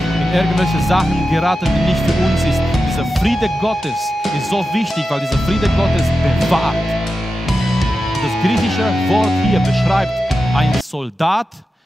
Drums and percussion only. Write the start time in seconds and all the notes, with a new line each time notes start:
0.58 ride
1.00 ride
1.66 kick, ride
2.08 snare, ride
2.74 kick, ride
3.16 kick, ride
3.83 ride
4.24 snare, ride
4.90 ride
5.32 kick, ride
5.65 kick
5.99 ride
6.41 snare, ride
7.07 ride
7.48 kick, crash
7.82 kick
8.15 ride
8.57 snare, ride
9.24 ride
9.65 ride
10.31 kick, ride
10.73 snare, ride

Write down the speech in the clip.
in irgendwelche Sachen geraten, die nicht für uns ist. Dieser Friede Gottes ist so wichtig, weil dieser Friede Gottes bewahrt. Und das griechische Wort hier beschreibt einen Soldat,